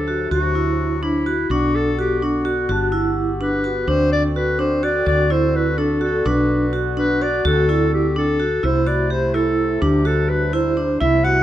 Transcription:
0.00 0.29 D2 medium
0.00 1.33 C3 medium
0.00 1.33 F#3 medium
0.00 1.33 D4 medium
0.00 0.31 A4 medium
0.08 0.26 F#4 medium
0.31 1.48 D2 medium
0.31 1.04 F#4 loud
0.31 0.50 F#4 medium
0.55 0.92 E4 medium
1.03 1.21 D4 medium
1.03 1.52 E4 medium
1.26 1.45 F#4 medium
1.50 2.67 B1 medium
1.50 2.69 D3 medium
1.50 3.86 B3 medium
1.50 1.88 D4 medium
1.50 1.77 F#4 medium
1.50 2.69 F#4 medium
1.76 1.99 A4 medium
1.99 2.17 F#4 medium
1.99 2.26 G4 medium
2.22 2.41 D4 medium
2.22 2.73 F#4 medium
2.45 2.64 F#4 medium
2.69 3.86 G1 medium
2.69 3.15 D4 medium
2.69 2.88 F#4 medium
2.69 3.87 F#4 medium
2.69 3.87 G4 medium
2.92 3.29 E4 medium
3.41 3.59 D4 medium
3.41 3.90 B4 medium
3.64 3.83 F#4 medium
3.87 5.04 D2 medium
3.87 8.47 D3 medium
3.87 6.24 C4 medium
3.87 4.25 D4 medium
3.87 8.47 F#4 medium
3.87 4.12 C5 loud
4.13 4.23 D5 loud
4.36 4.54 F#4 medium
4.36 4.59 B4 medium
4.59 4.78 D4 medium
4.59 4.86 C5 medium
4.83 5.02 F#4 medium
4.83 5.07 D5 medium
5.06 6.23 D2 medium
5.06 5.25 F#4 medium
5.06 5.33 D5 loud
5.30 5.67 E4 medium
5.30 5.57 C5 medium
5.56 5.80 B4 medium
5.78 5.97 D4 medium
5.78 6.02 A4 medium
6.01 6.20 F#4 medium
6.01 6.29 A4 medium
6.26 7.42 B1 medium
6.26 7.45 B3 medium
6.26 6.63 D4 medium
6.26 6.74 B4 medium
6.73 6.92 F#4 medium
6.97 7.16 D4 medium
6.97 7.24 B4 loud
7.22 7.40 F#4 medium
7.22 7.46 D5 loud
7.45 8.61 D2 medium
7.45 8.47 C4 medium
7.45 7.63 F#4 loud
7.45 7.90 A4 medium
7.69 8.06 E4 medium
7.94 8.15 G4 medium
8.16 8.35 D4 medium
8.16 8.67 A4 medium
8.40 8.58 F#4 medium
8.63 9.80 C2 medium
8.63 10.99 C3 medium
8.63 9.82 A3 medium
8.63 8.82 E4 medium
8.63 9.82 E4 medium
8.63 8.89 C5 medium
8.87 9.05 F#4 medium
8.87 9.11 D5 medium
9.10 9.29 G4 medium
9.10 9.37 C5 medium
9.34 9.71 E4 medium
9.34 9.83 A4 medium
9.81 10.99 D2 medium
9.81 11.00 G3 medium
9.81 10.00 D4 medium
9.81 11.00 D4 medium
9.81 10.08 G4 medium
10.05 10.42 F#4 medium
10.05 10.31 A4 medium
10.29 10.55 B4 medium
10.53 10.72 E4 medium
10.53 11.00 C5 loud
10.77 10.96 D4 medium
11.01 11.43 C2 medium
11.01 11.43 C3 medium
11.01 11.43 A3 medium
11.01 11.19 E4 medium
11.01 11.43 E4 medium
11.01 11.25 E5 loud
11.24 11.43 F#4 medium
11.24 11.43 F#5 loud

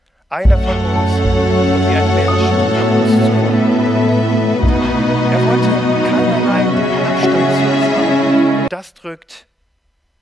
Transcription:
0.45 2.50 F#2 soft
0.45 4.59 A3 medium
0.45 2.50 A3 soft
0.45 2.50 C#4 medium
0.45 2.50 F#4 medium
0.45 4.59 A4 soft
0.45 2.50 C#5 medium
0.45 3.55 C#5 medium
0.45 3.55 F#5 soft
0.45 taiko medium
0.96 2.49 A5 soft
1.24 taiko soft
2.28 3.81 D#6 soft
2.52 4.63 A2 soft
2.52 6.71 B3 medium
2.52 4.63 B3 soft
2.52 4.62 E4 medium
2.52 4.62 E5 medium
3.59 6.72 B4 soft
3.59 4.63 E5 soft
4.62 6.67 B2 soft
4.62 6.71 F#3 medium
4.62 6.68 D#4 soft
4.62 6.71 F#4 medium
4.62 7.72 F#4 soft
4.62 6.71 D#5 medium
4.62 6.69 D#5 medium
4.62 taiko medium
6.71 8.68 C#3 soft
6.71 8.68 G#3 medium
6.71 8.68 C#4 medium
6.71 8.68 E4 medium
6.71 8.68 G#4 medium
6.71 8.68 C#5 medium
6.71 8.68 E5 medium
7.23 8.68 F#4 soft
7.23 8.68 F#5 soft
7.75 8.68 E4 medium

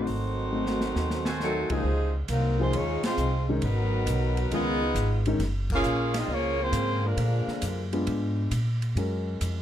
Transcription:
0.00 1.36 D#3 medium
0.00 1.36 F#3 medium
0.00 1.37 A3 medium
0.00 1.36 C4 medium
0.00 1.38 D#4 medium
0.00 1.37 F#4 medium
0.00 1.37 C5 medium
0.07 0.92 G#1 medium
0.07 open hi-hat soft
0.52 0.79 A3 medium
0.52 0.79 C4 medium
0.52 0.80 D#4 soft
0.52 0.80 F#4 medium
0.66 snare soft
0.81 snare medium
0.95 1.66 D#2 medium
0.95 snare medium
1.10 snare medium
1.25 1.82 F#4 medium
1.25 1.82 A4 medium
1.25 1.82 C5 medium
1.25 1.82 G#5 medium
1.25 snare medium
1.40 1.69 D#3 medium
1.40 1.69 F#3 medium
1.40 1.70 F#3 medium
1.40 1.69 A3 medium
1.40 1.69 C4 medium
1.40 1.69 D#4 medium
1.40 1.69 A4 loud
1.40 snare soft
1.70 1.83 C#2 medium
1.70 2.15 C3 medium
1.70 2.15 F3 medium
1.70 1.83 F3 medium
1.70 2.16 F3 medium
1.70 2.15 G#3 medium
1.70 1.83 A#3 medium
1.70 2.16 C4 medium
1.70 1.84 D#4 medium
1.70 2.15 D#4 medium
1.70 1.84 G#4 medium
1.70 2.16 G#4 medium
1.70 muted upright bass stroke soft
1.70 kick medium
1.70 ride medium
1.84 2.27 C#2 medium
2.28 2.71 C2 loud
2.28 2.58 F#3 medium
2.28 2.57 A#3 medium
2.28 2.58 C4 medium
2.28 2.58 D#4 medium
2.28 2.58 A#4 medium
2.28 hi-hat pedal medium
2.28 ride medium
2.59 2.72 F3 medium
2.59 2.72 G#3 medium
2.59 2.74 G#3 medium
2.59 2.72 A#3 medium
2.59 2.73 C4 medium
2.59 2.73 D#4 medium
2.59 2.74 D#4 medium
2.59 2.74 F4 medium
2.59 2.73 G#4 medium
2.59 2.75 C5 medium
2.72 3.01 D#2 medium
2.72 3.03 F3 medium
2.72 3.03 G#3 medium
2.72 3.04 G#3 medium
2.72 3.04 C#4 medium
2.72 3.04 D#4 loud
2.72 3.05 F4 loud
2.72 3.05 C#5 loud
2.72 ride medium
3.03 3.45 F3 medium
3.03 3.45 G#3 medium
3.03 3.46 G#3 medium
3.03 3.45 C4 medium
3.03 3.46 D#4 medium
3.03 3.46 F4 medium
3.03 3.46 C5 loud
3.03 muted upright bass stroke soft
3.03 snare medium
3.03 ride medium
3.17 3.61 C2 medium
3.17 hi-hat pedal soft
3.49 3.61 D#3 medium
3.49 3.61 G#3 medium
3.49 3.62 C#4 medium
3.49 3.62 D#4 medium
3.61 4.05 G#1 medium
3.61 4.47 D#3 medium
3.61 4.47 F#3 medium
3.61 4.48 F#3 medium
3.61 4.47 B3 medium
3.61 4.48 D#4 medium
3.61 4.48 A#4 medium
3.61 4.48 B4 medium
3.61 ride medium
4.06 4.49 B1 medium
4.06 hi-hat pedal medium
4.06 ride medium
4.37 ride soft
4.50 4.94 C#2 medium
4.50 4.79 D#3 medium
4.50 5.22 G#3 medium
4.50 4.79 G#3 medium
4.50 5.22 B3 medium
4.50 5.23 B3 loud
4.50 4.79 C#4 medium
4.50 5.22 D#4 medium
4.50 5.23 F4 loud
4.50 4.80 F4 medium
4.50 5.23 G#4 loud
4.50 5.23 D#5 loud
4.50 ride medium
4.95 5.38 G#1 loud
4.95 hi-hat pedal medium
4.95 ride medium
5.26 5.39 D#3 medium
5.26 5.39 G#3 medium
5.26 5.39 C#4 medium
5.26 5.40 D#4 medium
5.26 ride soft
5.39 5.83 F#1 medium
5.39 snare soft
5.39 ride medium
5.70 6.13 A#3 loud
5.70 6.13 C#4 medium
5.70 6.13 F4 medium
5.70 kick medium
5.70 crash medium
5.74 6.14 C#4 medium
5.74 6.14 G#4 medium
5.74 6.14 A#4 medium
5.74 6.14 F5 loud
5.83 6.27 A#1 medium
5.83 hi-hat pedal medium
6.14 6.30 D#4 medium
6.14 snare medium
6.14 ride medium
6.19 6.31 C4 medium
6.19 6.31 F4 medium
6.19 6.31 G#4 medium
6.19 6.31 D#5 loud
6.28 6.72 C#2 medium
6.28 6.59 F3 medium
6.28 6.60 A#3 medium
6.28 6.60 C#4 medium
6.32 6.61 A#3 medium
6.32 6.61 F4 medium
6.32 6.61 G#4 medium
6.32 6.61 C#5 loud
6.60 7.05 C#3 medium
6.60 7.03 F3 medium
6.60 7.05 A#3 medium
6.60 7.04 C4 medium
6.60 7.05 F4 medium
6.60 7.05 G#4 medium
6.60 7.05 C5 loud
6.72 7.16 G#2 loud
6.72 hi-hat pedal medium
6.72 ride medium
7.04 7.94 D3 medium
7.04 7.94 F3 medium
7.04 7.94 G#3 medium
7.04 7.93 A#3 medium
7.04 7.94 D4 medium
7.04 7.94 F4 medium
7.04 7.94 A#4 medium
7.17 7.46 A#2 medium
7.17 ride medium
7.47 muted upright bass stroke soft
7.47 snare soft
7.62 8.06 F#2 medium
7.62 hi-hat pedal medium
7.62 ride medium
7.93 8.49 G#3 medium
7.93 8.49 B3 medium
7.93 8.49 D4 medium
7.93 8.50 F4 medium
7.93 ride soft
8.07 8.51 G#2 medium
8.07 ride medium
8.51 8.95 A#2 medium
8.51 hi-hat pedal soft
8.51 ride medium
8.82 ride soft
8.95 9.39 F#2 medium
8.95 9.61 G#3 medium
8.95 9.61 C#4 medium
8.95 9.61 F#4 medium
8.95 9.61 A#4 medium
8.95 ride medium
9.41 9.61 F2 loud
9.41 hi-hat pedal medium
9.41 ride medium

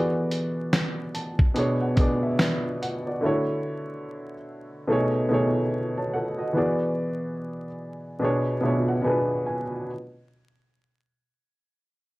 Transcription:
0.00 0.99 E3 medium
0.00 0.99 B3 medium
0.00 1.00 F#4 medium
0.00 1.04 G#4 medium
0.00 0.13 A4 medium
0.00 1.01 D5 medium
0.00 0.12 F#5 medium
0.31 closed hi-hat medium
0.73 finger snap medium
0.73 snare loud
0.73 closed hi-hat medium
1.15 1.53 A5 medium
1.15 closed hi-hat medium
1.39 kick medium
1.54 1.90 B2 medium
1.54 1.91 B3 medium
1.54 1.91 D4 medium
1.54 1.92 G#4 medium
1.54 1.79 G#5 medium
1.54 closed hi-hat medium
1.59 1.92 C#5 medium
1.81 2.20 F#5 medium
1.96 2.27 B2 medium
1.96 2.27 B3 medium
1.96 2.28 D4 medium
1.96 2.28 G#4 medium
1.96 kick medium
1.96 closed hi-hat medium
2.01 2.29 D5 medium
2.23 2.38 E5 medium
2.39 2.79 D4 soft
2.39 2.79 B4 medium
2.39 3.05 D5 medium
2.39 finger snap medium
2.39 snare loud
2.39 closed hi-hat medium
2.82 3.05 F#5 medium
2.82 closed hi-hat medium
3.07 3.23 F#4 soft
3.07 3.46 D5 medium
3.21 4.33 D3 medium
3.21 4.33 A3 medium
3.21 4.34 E4 medium
3.25 4.35 F#4 medium
3.25 4.35 C#5 medium
4.87 5.23 B2 medium
4.87 5.24 A3 medium
4.87 5.24 D#4 medium
4.87 5.25 G#4 medium
4.92 5.26 C#5 loud
5.29 5.60 B2 medium
5.29 5.60 A3 medium
5.29 5.61 D#4 medium
5.33 5.62 G#4 medium
5.33 5.62 C#5 medium
5.98 6.14 C#5 medium
5.98 6.13 A5 medium
6.14 6.38 A4 medium
6.14 6.38 F#5 medium
6.39 6.54 F#4 medium
6.39 6.78 D#5 medium
6.53 7.65 E3 medium
6.53 7.66 B3 medium
6.53 7.67 F#4 medium
6.53 7.67 G#4 medium
6.58 7.68 D5 medium
8.20 8.56 B2 medium
8.20 8.57 B3 medium
8.20 8.57 D4 medium
8.20 8.58 G#4 medium
8.24 8.58 C#5 medium
8.61 8.92 B2 medium
8.61 8.93 B3 medium
8.61 8.93 D4 medium
8.61 8.94 G#4 medium
8.61 8.87 E5 medium
8.66 8.95 C#5 medium
8.88 9.04 F#5 medium
9.02 9.60 B2 medium
9.02 9.61 B3 medium
9.02 9.61 D4 medium
9.02 9.44 G#5 medium
9.06 9.62 G#4 medium
9.06 9.63 B4 medium
9.47 9.86 G#5 medium

